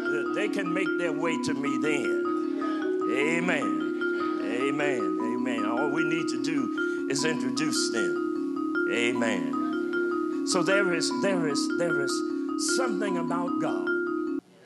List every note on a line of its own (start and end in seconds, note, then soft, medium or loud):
0.05 0.23 F4 medium
0.26 0.43 D#4 medium
0.46 0.63 C#4 medium
0.66 0.83 D#4 medium
0.86 1.02 F4 medium
1.05 1.22 C#4 medium
1.25 1.42 B3 medium
1.45 1.62 C#4 medium
1.65 1.82 D#4 medium
1.84 2.01 F4 medium
2.05 2.21 F4 medium
2.25 2.41 D#4 medium
2.44 2.60 C#4 medium
2.61 2.79 D#4 medium
2.82 2.99 F#4 medium
3.01 3.19 D#4 medium
3.22 3.39 B3 medium
3.42 3.59 C#4 medium
3.62 3.78 D#4 medium
3.80 3.98 F4 medium
4.01 4.18 F4 medium
4.20 4.37 D#4 medium
4.40 4.57 C#4 medium
4.60 4.77 D#4 medium
4.80 4.97 F#4 medium
5.00 5.17 D#4 medium
5.20 5.36 B3 medium
5.38 5.55 C#4 medium
5.58 5.75 D#4 medium
5.77 5.95 F4 medium
5.98 6.15 F4 medium
6.18 6.35 D#4 medium
6.38 6.55 C#4 medium
6.58 6.74 D#4 medium
6.78 6.94 F4 medium
6.98 7.14 C#4 medium
7.19 7.35 B3 medium
7.37 7.53 C#4 medium
7.56 7.73 D#4 medium
7.75 7.92 F4 medium
7.96 8.13 F4 medium
8.16 8.32 D#4 medium
8.35 8.52 C#4 medium
8.56 8.72 D#4 medium
8.75 8.91 F4 medium
8.95 9.11 C#4 medium
9.15 9.31 B3 medium
9.35 9.51 C#4 medium
9.53 9.70 D#4 medium
9.73 9.90 F4 medium
9.93 10.09 F4 medium
10.11 10.28 D#4 medium
10.33 10.49 C#4 medium
10.52 10.69 D#4 medium
10.72 10.88 F4 medium
10.91 11.08 C#4 medium
11.11 11.28 B3 medium
11.31 11.48 C#4 medium
11.50 11.67 D#4 medium
11.70 11.87 F4 medium
11.90 12.07 F4 medium
12.10 12.26 D#4 medium
12.30 12.46 C#4 medium
12.49 12.65 D#4 medium
12.68 12.85 F4 medium
12.88 13.05 C#4 medium
13.08 13.25 B3 medium
13.28 13.45 C#4 medium
13.48 13.64 D#4 medium
13.67 13.84 F4 medium
13.87 14.04 F4 medium
14.07 14.24 D#4 medium
14.27 14.39 C#4 medium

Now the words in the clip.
They can make their way to me then. Amen. Amen. Amen. All we need to do is introduce them. Amen. So there is there is there is something about God